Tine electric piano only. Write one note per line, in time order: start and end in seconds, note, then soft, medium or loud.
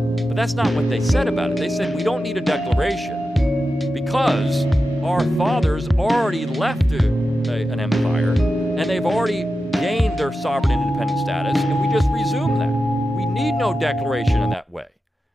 0.00 0.31 A#2 medium
0.00 0.32 A#3 medium
0.00 0.32 C#4 medium
0.00 0.33 G#4 medium
0.00 0.33 C5 medium
0.62 1.08 A#2 medium
0.62 1.09 A#3 medium
0.62 1.09 C#4 medium
0.62 1.10 G#4 medium
0.62 1.10 C5 medium
1.10 2.57 F3 medium
1.10 2.57 C4 medium
1.10 2.57 D#4 medium
1.10 2.58 G4 medium
1.10 2.58 G#4 medium
3.35 3.95 C#3 medium
3.35 3.95 B3 medium
3.35 3.95 D#4 medium
3.35 3.96 E4 medium
3.35 3.96 C#5 medium
4.26 5.18 C#3 medium
4.26 5.18 B3 medium
4.26 5.19 E4 medium
4.26 4.36 D#5 medium
4.36 5.23 E5 medium
5.17 6.65 D#3 medium
5.17 6.65 A#3 medium
5.17 6.66 F4 medium
5.17 6.66 F#4 medium
5.17 6.67 C#5 medium
6.99 7.58 A#2 medium
6.99 7.58 A#3 medium
6.99 7.59 C#4 medium
6.99 7.59 G#4 medium
6.99 7.60 C5 medium
7.91 8.36 A#2 medium
7.91 8.37 A#3 medium
7.91 8.37 C#4 medium
7.91 8.37 G#4 medium
7.91 8.38 C5 medium
8.36 9.83 F3 medium
8.36 9.84 C4 medium
8.36 9.84 D#4 medium
8.36 9.84 G4 medium
8.36 9.85 G#4 medium
10.65 11.23 C#3 medium
10.65 11.24 C#4 medium
10.65 11.24 D#4 medium
10.65 11.24 E4 medium
10.65 11.25 B4 medium
11.52 12.44 C#3 medium
11.52 12.45 C#4 medium
11.52 12.45 D#4 medium
11.52 12.46 E4 medium
11.52 12.46 B4 medium
12.45 13.92 A#2 medium
12.45 13.93 A#3 medium
12.45 13.93 C#4 medium
12.45 13.94 G#4 medium
12.45 13.94 C5 medium
14.27 14.54 A#2 medium
14.27 14.54 A#3 medium
14.27 14.54 D#4 medium
14.27 14.54 G#4 medium
14.27 14.54 C5 medium